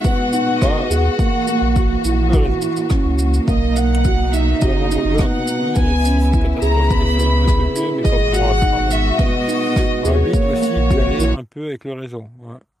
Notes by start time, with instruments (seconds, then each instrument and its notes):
Already playing: string section B2 G#3 F#4, felt piano D#4 F#4 G#4
0.04 felt piano B3, violin section F#5, kick, shaker
0.33 felt piano D#4, shaker
0.62 felt piano F#4, violin section D#5, kick, cross-stick, shaker
0.90 sub bass D#2, felt piano G#4, violin section F#5, shaker
1.19 string section E3 A#3, felt piano A#3, kick, shaker
1.47 felt piano A#3, shaker
1.61 sub bass A#1
1.76 felt piano F#4, kick, shaker
2.04 sub bass A#1, felt piano E4, shaker
2.33 felt piano F#4, kick, shaker
2.62 felt piano E4, shaker
2.76 shaker
2.90 felt piano C#4, kick, cross-stick, shaker
3.05 sub bass C#2
3.18 shaker
3.34 shaker
3.48 sub bass B1, string section B2 D#4, felt piano A#3, violin section D#5, kick, shaker
3.76 felt piano A#3, violin section F#5, shaker
4.04 felt piano F#4, kick, shaker
4.33 felt piano D#4, violin section E5, shaker
4.61 sub bass F#1, felt piano F#4, violin section D#5, kick, shaker
4.90 felt piano D#4, shaker
5.05 sub bass F#1
5.18 felt piano B3, violin section F#5, kick, cross-stick, shaker
5.47 shaker
5.75 sub bass C#2, string section C#3 B3 E4, felt piano B3, violin section G#5, kick, shaker
6.05 felt piano C#4, shaker
6.33 felt piano E4, kick, shaker
6.62 sub bass C#2, felt piano G#4, violin section A#5, shaker
6.90 felt piano B3, violin section B5, kick, shaker
7.19 felt piano B3, shaker
7.47 felt piano G#4, kick, cross-stick, shaker
7.76 felt piano E4, shaker
8.04 sub bass G#1, string section B2 G#3 F#4, felt piano G#4, violin section D#5, kick, shaker
8.33 felt piano F#4, violin section F#5, shaker
8.62 felt piano D#4, kick, shaker
8.90 violin section E5, shaker
9.19 felt piano B3, violin section D#5, kick, shaker
9.47 felt piano D#4, shaker
9.76 felt piano F#4, kick, cross-stick, shaker
10.05 sub bass D#2, felt piano G#4, violin section C#5, shaker
10.33 string section E3 A#3 F#4, felt piano A#3, kick, shaker
10.62 felt piano A#3, shaker
10.76 sub bass A#1
10.90 felt piano F#4, kick, shaker
11.19 sub bass A#1, felt piano E4, shaker